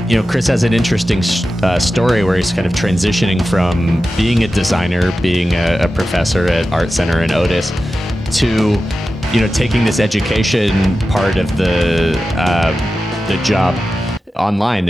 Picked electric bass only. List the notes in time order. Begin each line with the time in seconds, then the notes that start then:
0.13 A#1
0.46 A#1
0.79 A#1
1.11 F2
1.44 A#1
1.76 A#1
2.09 A#1
2.41 A#1
2.74 A#1
3.07 A#1
3.39 A#1
3.71 C2
4.04 D1
4.21 D1
4.37 D1
4.53 G#1
4.70 D1
4.87 muted picked electric bass stroke
5.01 A1
5.18 D1
5.36 muted picked electric bass stroke
5.50 D1
5.66 D1
5.83 D1
5.98 D#1
6.16 D1
6.31 D1
6.47 D1
6.64 D1
6.80 D1
6.96 A1
7.13 D1
7.29 D1
7.45 D1
7.77 D1
7.93 G#1
8.10 D1
8.26 D1
8.42 D1
8.58 D1
8.75 D1
8.91 G#1
9.07 D1
9.23 D1
9.39 D1
9.56 D1
9.71 G#1
9.87 D1
10.04 muted picked electric bass stroke
10.19 A1
10.36 D1
10.53 muted picked electric bass stroke
10.69 D1
10.85 D1
11.00 D1
11.17 D#1
11.33 D1
11.49 D1
11.66 D1
11.82 D1
11.98 D1
12.14 A1
12.30 D1
12.48 D1
12.63 D1
12.79 G#1
12.96 A1
13.29 C2
13.77 A#1